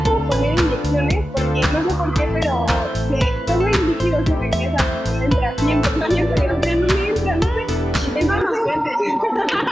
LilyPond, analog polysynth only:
\new Staff \with { instrumentName = "Analog polysynth" } { \time 4/4 \key a \minor \tempo 4 = 114 <c' d' f' a'>8 r8 <c' d' f' a'>4 r8 <c' d' f' a'>4 r8 | <a c' e' a'>8 r8 <a c' e' a'>4 r8 <a c' e' a'>4 r8 | <a c' e' g'>8 r8 <a c' e' a'>4 r8 <a c' e' a'>4 r8 | <b d' e' g'>8 r8 <b d' e' g'>4 r8 <b d' e' a'>4 r8 | }